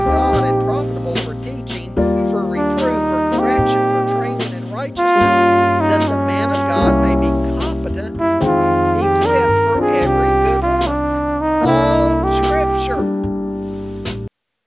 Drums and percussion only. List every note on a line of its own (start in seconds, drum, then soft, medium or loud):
0.33 brush sweep soft
0.33 snare soft
1.15 snare soft
1.15 hi-hat pedal medium
1.70 snare soft
1.97 brush sweep soft
2.77 snare soft
2.77 hi-hat pedal soft
3.31 snare soft
3.58 brush sweep soft
4.39 snare soft
4.39 hi-hat pedal soft
5.20 brush sweep soft
5.20 snare soft
6.00 snare soft
6.00 hi-hat pedal soft
6.53 snare soft
6.80 brush sweep soft
7.60 snare soft
7.60 hi-hat pedal soft
8.40 brush sweep soft
8.40 snare soft
9.21 snare soft
9.21 hi-hat pedal soft
10.01 brush sweep soft
10.01 snare soft
10.81 snare soft
10.81 hi-hat pedal soft
11.62 brush sweep soft
12.43 snare soft
12.43 hi-hat pedal soft
13.24 brush sweep soft
14.05 snare soft
14.05 hi-hat pedal soft